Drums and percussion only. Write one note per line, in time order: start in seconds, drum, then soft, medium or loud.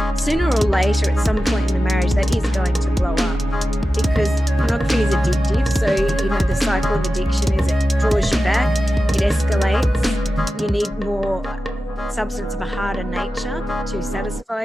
0.18 closed hi-hat medium
0.30 closed hi-hat soft
0.52 closed hi-hat medium
0.56 closed hi-hat medium
0.61 kick loud
0.61 closed hi-hat medium
0.73 cross-stick medium
0.83 closed hi-hat soft
0.95 closed hi-hat soft
1.04 closed hi-hat medium
1.25 kick loud
1.25 closed hi-hat medium
1.37 cross-stick medium
1.47 snare loud
1.47 closed hi-hat medium
1.68 closed hi-hat medium
1.90 closed hi-hat medium
2.02 closed hi-hat soft
2.11 kick medium
2.23 cross-stick medium
2.23 closed hi-hat soft
2.28 closed hi-hat medium
2.32 kick loud
2.32 closed hi-hat medium
2.44 cross-stick medium
2.44 snare soft
2.54 closed hi-hat soft
2.66 closed hi-hat soft
2.75 cross-stick medium
2.75 closed hi-hat medium
2.97 kick loud
2.97 closed hi-hat soft
3.18 snare loud
3.18 closed hi-hat medium
3.40 closed hi-hat soft
3.61 closed hi-hat medium
3.73 closed hi-hat soft
3.83 kick medium
3.94 closed hi-hat soft
3.99 closed hi-hat medium
4.04 kick loud
4.04 closed hi-hat medium
4.16 cross-stick medium
4.16 high conga medium
4.16 low conga medium
4.25 closed hi-hat soft
4.25 muted conga medium
4.37 closed hi-hat soft
4.47 closed hi-hat medium
4.59 muted conga medium
4.68 kick loud
4.68 closed hi-hat medium
4.68 high conga medium
4.81 cross-stick medium
4.81 low conga medium
4.90 snare loud
4.90 closed hi-hat medium
5.02 muted conga soft
5.11 closed hi-hat soft
5.24 high conga medium
5.32 closed hi-hat medium
5.32 muted conga medium
5.45 closed hi-hat soft
5.54 kick medium
5.66 cross-stick medium
5.66 closed hi-hat soft
5.66 low conga medium
5.71 closed hi-hat medium
5.76 kick loud
5.76 closed hi-hat medium
5.76 muted conga medium
5.87 cross-stick medium
5.87 snare soft
5.87 high conga medium
5.97 closed hi-hat soft
6.09 closed hi-hat soft
6.09 muted conga medium
6.19 cross-stick medium
6.19 closed hi-hat medium
6.40 kick loud
6.40 closed hi-hat soft
6.40 high conga medium
6.51 muted conga medium
6.51 low conga medium
6.62 snare loud
6.62 closed hi-hat medium
6.83 closed hi-hat soft
6.83 muted conga medium
6.95 high conga medium
7.05 closed hi-hat medium
7.16 closed hi-hat soft
7.26 muted conga soft
7.38 closed hi-hat soft
7.42 closed hi-hat medium
7.47 kick loud
7.47 closed hi-hat medium
7.58 cross-stick medium
7.58 muted conga medium
7.58 high conga medium
7.58 low conga medium
7.69 closed hi-hat soft
7.81 closed hi-hat soft
7.90 closed hi-hat medium
8.02 muted conga medium
8.11 kick loud
8.11 closed hi-hat medium
8.11 high conga medium
8.23 cross-stick medium
8.23 low conga medium
8.33 snare loud
8.33 closed hi-hat medium
8.33 muted conga medium
8.54 closed hi-hat medium
8.66 high conga medium
8.75 closed hi-hat medium
8.75 muted conga soft
8.88 closed hi-hat soft
8.97 kick medium
9.09 cross-stick medium
9.09 closed hi-hat soft
9.09 muted conga medium
9.09 low conga medium
9.14 closed hi-hat medium
9.18 kick loud
9.18 closed hi-hat medium
9.30 cross-stick medium
9.30 snare soft
9.30 high conga medium
9.40 closed hi-hat medium
9.52 closed hi-hat soft
9.52 muted conga medium
9.62 cross-stick medium
9.62 closed hi-hat medium
9.82 kick loud
9.82 closed hi-hat medium
9.82 muted conga medium
9.82 high conga medium
9.95 cross-stick medium
9.95 low conga medium
10.04 snare loud
10.04 closed hi-hat medium
10.26 closed hi-hat medium
10.26 muted conga soft
10.37 high conga medium
10.47 closed hi-hat medium
10.59 closed hi-hat soft
10.59 muted conga medium
10.69 kick medium
10.80 closed hi-hat soft
10.85 closed hi-hat medium
11.02 cross-stick medium
11.23 cross-stick soft
11.44 cross-stick soft
11.66 cross-stick medium
12.73 cross-stick soft
12.94 cross-stick soft
13.16 cross-stick soft
13.37 cross-stick medium